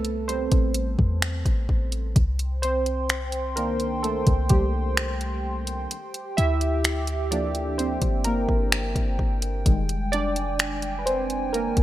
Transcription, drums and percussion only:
0.05 closed hi-hat
0.29 closed hi-hat
0.52 kick, closed hi-hat
0.74 closed hi-hat
0.99 kick
1.22 finger snap, closed hi-hat
1.46 kick, closed hi-hat
1.69 kick
1.92 closed hi-hat
2.16 kick, closed hi-hat
2.39 closed hi-hat
2.63 closed hi-hat
2.86 closed hi-hat
3.09 finger snap, closed hi-hat
3.32 closed hi-hat
3.57 closed hi-hat
3.80 closed hi-hat
4.04 closed hi-hat
4.27 kick, closed hi-hat
4.49 kick, closed hi-hat
4.97 finger snap, closed hi-hat
5.21 closed hi-hat
5.67 closed hi-hat
5.91 closed hi-hat
6.14 closed hi-hat
6.38 closed hi-hat
6.61 closed hi-hat
6.84 finger snap, closed hi-hat
7.07 closed hi-hat
7.32 closed hi-hat
7.55 closed hi-hat
7.79 closed hi-hat
8.02 kick, closed hi-hat
8.24 closed hi-hat
8.49 kick
8.72 finger snap, closed hi-hat
8.96 kick, closed hi-hat
9.19 kick
9.42 closed hi-hat
9.66 kick, closed hi-hat
9.89 closed hi-hat
10.13 closed hi-hat
10.36 closed hi-hat
10.59 finger snap, closed hi-hat
10.82 closed hi-hat
11.07 closed hi-hat
11.30 closed hi-hat
11.54 closed hi-hat
11.77 kick, closed hi-hat

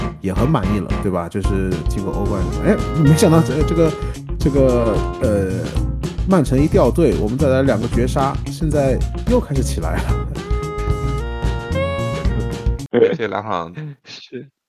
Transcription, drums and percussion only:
0.36 kick, snare, high conga
0.63 kick, snare, high conga
0.90 kick, snare, high conga
1.44 kick, snare, closed hi-hat, low conga
1.71 snare, closed hi-hat, high conga
1.86 kick
1.98 closed hi-hat
2.13 closed hi-hat
2.25 kick, open hi-hat, high conga, low conga
2.39 snare, high conga, low conga
2.52 snare, closed hi-hat
2.78 kick, snare, closed hi-hat, high conga
2.94 snare, closed hi-hat
3.07 closed hi-hat
3.33 open hi-hat, high conga
3.48 snare, high conga
3.60 kick, closed hi-hat, low conga
3.76 closed hi-hat
3.86 snare, closed hi-hat, high conga
4.02 kick
4.14 closed hi-hat
4.41 kick, open hi-hat, high conga, low conga
4.55 closed hi-hat, high conga
4.69 closed hi-hat
4.85 snare
4.94 kick, snare, closed hi-hat, high conga
5.12 snare
5.24 closed hi-hat
5.50 open hi-hat
5.64 snare, high conga
5.75 kick, closed hi-hat, low conga
6.03 snare, closed hi-hat, high conga
6.18 kick, snare
6.31 snare, closed hi-hat
6.46 closed hi-hat
6.58 kick, open hi-hat, high conga, low conga
6.74 high conga, low conga
6.85 closed hi-hat
7.12 kick, snare, closed hi-hat, high conga
7.27 snare, closed hi-hat
7.40 closed hi-hat
7.65 snare, open hi-hat, high conga
7.81 snare, high conga
7.91 kick, closed hi-hat, low conga
8.09 closed hi-hat
8.19 snare, closed hi-hat, high conga
8.35 kick, snare
8.46 closed hi-hat
8.72 open hi-hat, high conga, low conga
8.89 closed hi-hat
9.01 kick, snare, closed hi-hat
9.17 snare
9.27 kick, snare, closed hi-hat, high conga
9.56 closed hi-hat
9.82 closed hi-hat, high conga
9.97 snare, high conga
10.09 kick, closed hi-hat, low conga
10.35 snare, closed hi-hat, high conga
10.51 kick, snare
10.62 closed hi-hat, high conga
10.78 closed hi-hat
10.87 kick, open hi-hat, high conga, low conga
11.07 snare
11.18 closed hi-hat
11.42 kick, snare, closed hi-hat, high conga
11.59 snare, closed hi-hat
11.72 closed hi-hat
11.99 open hi-hat
12.12 snare, high conga
12.25 kick, closed hi-hat, low conga
12.40 closed hi-hat
12.51 snare, closed hi-hat, high conga
12.66 kick
12.79 closed hi-hat

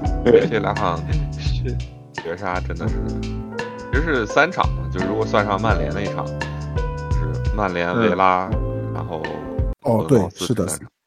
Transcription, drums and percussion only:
0.05 kick, shaker
0.26 shaker
0.41 closed hi-hat, shaker
0.76 cross-stick, shaker
0.96 shaker
1.11 kick, closed hi-hat, shaker
1.32 shaker
1.46 kick, shaker
1.68 shaker
1.80 closed hi-hat, shaker
2.15 cross-stick, shaker
2.38 shaker
2.56 closed hi-hat, shaker
2.76 shaker
2.87 kick, shaker
3.08 shaker
3.23 closed hi-hat, shaker
3.58 cross-stick, shaker
3.78 shaker
3.93 kick, closed hi-hat, shaker
4.15 shaker
4.29 shaker
4.52 shaker
4.63 kick, closed hi-hat, shaker
4.98 cross-stick, shaker
5.21 shaker
5.39 closed hi-hat, shaker
5.58 shaker
5.70 kick, shaker
5.91 shaker
6.05 closed hi-hat, shaker
6.26 shaker
6.41 cross-stick, shaker
6.61 shaker
6.76 kick, closed hi-hat, shaker
6.97 shaker
7.11 kick, shaker
7.34 shaker
7.45 kick, closed hi-hat, shaker
7.68 shaker
8.52 kick
9.24 cross-stick
9.59 kick

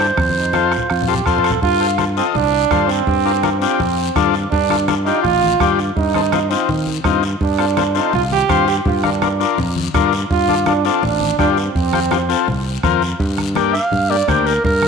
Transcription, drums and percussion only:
0.00 short guiro
0.17 bombo low, bombo rim, high conga, long guiro
0.29 high conga
0.53 bombo rim, high conga, short guiro
0.72 bombo rim, short guiro
0.78 low conga
0.90 bombo rim, long guiro
1.02 low conga
1.14 low conga
1.26 bombo low, bombo rim, short guiro
1.38 low conga
1.44 bombo rim, short guiro
1.50 low conga
1.62 bombo low, long guiro
1.98 bombo rim, high conga, short guiro
2.17 short guiro
2.35 high conga, low conga, long guiro
2.71 bombo low, bombo rim, high conga, short guiro
2.89 short guiro
3.07 bombo low, long guiro
3.43 bombo rim, high conga, short guiro
3.62 short guiro
3.80 high conga, low conga, long guiro
4.16 bombo low, bombo rim, high conga, short guiro
4.34 short guiro
4.52 bombo low, long guiro
4.70 bombo rim, high conga
4.88 bombo rim, high conga, short guiro
5.06 short guiro
5.24 high conga, low conga, long guiro
5.42 high conga
5.60 bombo low, bombo rim, high conga, short guiro
5.79 short guiro
5.97 bombo low, long guiro
6.14 bombo rim, high conga
6.32 bombo rim, high conga, short guiro
6.51 short guiro
6.69 high conga, low conga, long guiro
6.87 high conga
7.04 bombo low, bombo rim, high conga, short guiro
7.23 short guiro
7.41 bombo low, high conga, long guiro
7.59 bombo rim
7.77 bombo rim, high conga, short guiro
7.95 short guiro
8.13 high conga, low conga, long guiro
8.31 high conga
8.49 bombo low, bombo rim, high conga, short guiro
8.68 short guiro
8.85 bombo low, high conga, low conga, long guiro
9.04 bombo rim, high conga
9.22 bombo rim, high conga, short guiro
9.41 short guiro
9.58 high conga, low conga, long guiro
9.76 high conga
9.94 bombo low, bombo rim, high conga, low conga, short guiro
10.13 short guiro
10.30 bombo low, high conga, long guiro
10.48 high conga
10.66 bombo rim, high conga, short guiro
10.85 short guiro
11.03 high conga, low conga, long guiro
11.20 high conga
11.38 bombo low, bombo rim, high conga, short guiro
11.57 short guiro
11.75 bombo low, high conga, long guiro
11.93 bombo rim, high conga
12.11 bombo rim, high conga, short guiro
12.30 short guiro
12.48 high conga, low conga, long guiro
12.83 bombo low, bombo rim, high conga, short guiro
13.02 short guiro
13.20 bombo low, high conga, long guiro
13.38 bombo rim, high conga
13.55 bombo rim, high conga, short guiro
13.75 short guiro
13.92 high conga, low conga, long guiro
14.28 bombo low, bombo rim, high conga, short guiro
14.47 short guiro
14.64 bombo low, high conga, low conga, long guiro
14.82 bombo rim, high conga

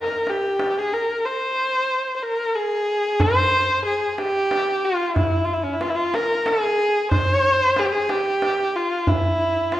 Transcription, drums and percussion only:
0.27 tombak tek
0.59 tombak tek
0.92 tombak ka
3.20 tombak dum
3.53 tombak ka
4.18 tombak tek
4.51 tombak tek
5.16 tombak dum
5.49 tombak ka
5.81 tombak tek
6.14 tombak tek
6.46 tombak tek
7.12 tombak dum
7.44 tombak ka
7.76 tombak tek
8.09 tombak tek
8.42 tombak tek
9.07 tombak dum
9.40 tombak ka
9.72 tombak tek

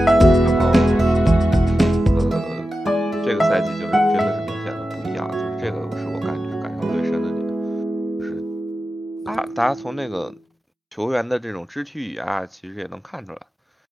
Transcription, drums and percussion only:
0.09 shaker
0.21 kick, shaker
0.34 shaker
0.48 shaker
0.61 shaker
0.74 snare, shaker
0.87 shaker
1.15 shaker
1.27 kick, shaker
1.41 shaker
1.53 kick, shaker
1.67 snare, shaker
1.79 snare, shaker
1.93 shaker
2.06 kick, shaker
2.19 shaker

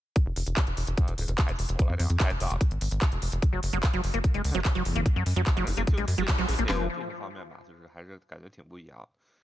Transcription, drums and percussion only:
0.16 kick, closed hi-hat
0.36 open hi-hat
0.46 closed hi-hat
0.57 kick, clap, closed hi-hat
0.67 closed hi-hat
0.77 open hi-hat
0.87 closed hi-hat
0.98 kick, closed hi-hat
1.08 closed hi-hat
1.18 open hi-hat
1.28 closed hi-hat
1.38 kick, clap, closed hi-hat
1.49 closed hi-hat
1.59 open hi-hat
1.69 closed hi-hat
1.79 kick, closed hi-hat
2.00 open hi-hat
2.10 closed hi-hat
2.20 kick, clap, closed hi-hat
2.30 closed hi-hat
2.40 open hi-hat
2.51 closed hi-hat
2.61 kick, closed hi-hat
2.71 closed hi-hat
2.81 open hi-hat
2.91 closed hi-hat
3.02 kick, clap, closed hi-hat
3.12 closed hi-hat
3.22 open hi-hat
3.32 closed hi-hat
3.42 kick, closed hi-hat
3.63 open hi-hat
3.73 closed hi-hat
3.83 kick, clap, closed hi-hat
3.93 closed hi-hat
4.04 open hi-hat
4.14 closed hi-hat
4.24 kick, closed hi-hat
4.34 closed hi-hat
4.44 open hi-hat
4.55 closed hi-hat
4.65 kick, clap, closed hi-hat
4.75 closed hi-hat
4.85 open hi-hat
4.95 closed hi-hat
5.06 kick, closed hi-hat
5.26 open hi-hat
5.36 closed hi-hat
5.46 kick, clap, closed hi-hat
5.57 closed hi-hat
5.67 open hi-hat
5.77 closed hi-hat
5.87 kick, closed hi-hat
5.97 closed hi-hat
6.08 open hi-hat
6.18 closed hi-hat
6.28 kick, clap, closed hi-hat
6.38 closed hi-hat
6.49 open hi-hat
6.59 closed hi-hat
6.69 snare, clap

